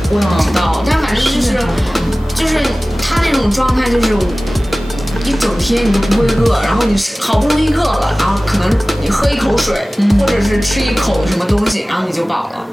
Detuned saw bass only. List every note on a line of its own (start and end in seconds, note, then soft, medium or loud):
0.04 0.55 D#2 loud
0.56 0.90 A#1 loud
0.91 1.42 D#1 medium
1.43 2.29 D#1 loud
2.30 2.81 D#1 loud
2.82 3.15 D#1 medium
3.17 3.50 D#1 loud
3.51 3.67 D#1 loud
3.69 4.19 D#1 loud
4.21 5.06 D#1 medium
5.07 5.58 D#1 loud
5.59 5.93 D#1 medium
5.94 6.27 D#1 loud
6.29 6.45 D#1 medium
6.46 6.97 G#1 loud
7.33 7.49 G#1 loud
7.50 8.01 F#1 loud
8.02 8.53 G#1 loud
8.54 9.22 G#1 loud
9.24 9.74 G#1 medium
10.10 10.26 G#1 loud
10.28 10.78 F#1 loud
10.80 11.30 G#1 loud
11.66 11.72 G#1 loud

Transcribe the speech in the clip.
我也不知道，但反正就是就是他那种状态，就是一整天你都不会饿，然后你是好不容易饿了，然后可能你喝一口水，或者是吃一口什么东西，然后你就饱了。